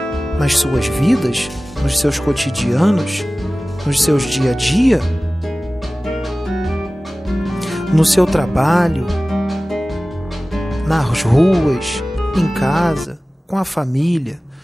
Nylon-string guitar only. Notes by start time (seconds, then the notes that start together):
Already playing: A3 C4
0.12 D3
0.73 F3 B3 D4
0.94 G2
1.36 F3 B3 D4
1.76 C3 E3 A3 D4
2.15 E3 A3 D4
2.57 G2
2.77 E3 A3 D4
3.18 A3 E4 G#4
3.39 F#3
4.00 D#3 A3 C#4
4.21 B2
4.61 D#3 A3 C#4
5.02 E3 A#3 D#4 G#4
5.43 A#3 D#4 G#4
5.83 B2
6.04 A#3 D#4 G#4
6.45 G3 C#4 F4
6.65 D#3
7.26 G3 C#4 F4
7.45 A#2
7.86 G3 C#4 F4
8.26 G#2 G3 C4 D#4
8.67 G3 C4 D#4
9.08 D#3
9.28 G3 C4 D#4
9.69 C4 D#4 G#4
9.90 F3
10.51 G#3 C4 D4
10.71 A#2
11.11 G#3 C4 D4
11.52 C3 E3 A3 D4
11.94 E3 A3 D4
12.34 A2 G3 A#3 C#4
12.55 G3 A#3 C#4
12.95 A3 C4 F4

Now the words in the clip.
nas suas vidas, nos seus cotidianos, nos seus dia a dia, no seu trabalho, nas ruas, em casa, com a família,